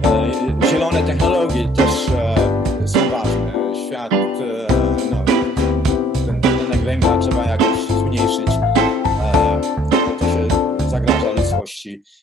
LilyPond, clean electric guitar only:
\new Staff \with { instrumentName = "Clean electric guitar" } { \time 4/4 \key c \major \tempo 4 = 103 r4 <a d' f' c''>8 r4. <a d' f' c''>8 r8 | r4 <g d' f' b'>8 r4. <g d' f' b'>8 r8 | r4 <b e' g' b'>8 r4. <b e' g' b'>8 r8 | r4 <c' e' a' c''>8 r4. <c' e' a' c''>8 r8 |
r4 <c' f' a' c''>8 r4. <c' f' a' c''>8 r8 | }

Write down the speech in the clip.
e, zielone technologie też są ważne. Świat, no, ten dwutlenek węgla trzeba jakoś zmniejszyć, e, bo to się zagraża ludzkości.